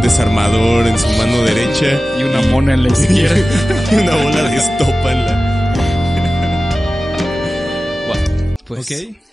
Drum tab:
HH |x-xx-x|x-xx-x|x-xx-x|
SD |---o--|---o--|---o--|
BD |o-o---|o----o|o-o--o|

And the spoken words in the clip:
desarmador en su mano derecha? y una mona en la izquierda. y una bola de estopa en la... wow. Pues, Ok.